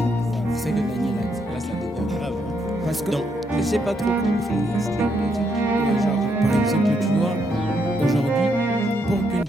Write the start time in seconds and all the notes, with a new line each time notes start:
Already playing: A#1 A#2 A#3 D4 F4 A#5
0.43 D#2 A#3 G4
0.63 A#3
0.69 G#3
0.79 G4
0.96 G3 A#3
1.14 G#3
1.21 F3
1.30 A#3
1.46 D#2 D#3 A4
1.64 C4
1.71 F3
1.81 F4 A4
1.96 D2 G3 A#4
2.10 F3 A#3
2.31 A#4
2.36 D3
2.47 F3 A#3
2.65 G#3
2.82 D#3 A#3
2.97 D3 A#4
3.16 F4
3.32 A#4
3.49 D#2 D4 G4
3.66 A#3
3.74 C4
3.83 A#4
3.99 A#3
4.17 G#3
4.24 G#3
4.34 A#3
4.48 A#1 G3 F4
4.69 A#3
4.73 G#3
4.85 F4 D5
4.99 D#2 A#3 G4
5.12 G#3
5.19 A#3
5.35 G3 D#5
5.50 A#3
5.68 G#3
5.84 A#3
5.89 G#3
6.00 G3 D#5
6.18 G4
6.25 G#3
6.35 D#5
6.49 G#2 A#3 D#5
6.68 C4
6.74 G#3
6.84 D#5
6.99 G3 C4
7.17 A#3
7.26 F3
7.35 C4
7.50 A2 D#3 G5
7.69 C4
7.76 F3
7.86 F4 F5
8.02 A#2 D4 F5
8.19 A#3
8.27 C4
8.36 F5
8.53 A#3
8.70 G#3
8.79 G#3
8.87 A#3
9.04 D#2 G3
9.20 A#3
9.31 A#3
9.38 G4 D#5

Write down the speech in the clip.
beaucoup. Voilà. C'est ce que Daniel a dit. Là, ça devient grave. Hein? Parce que, Donc, J'ai pas trop compris ce qu'il voulait dire. ouais, genre, par exemple, tu vois, aujourd'hui, pour qu'une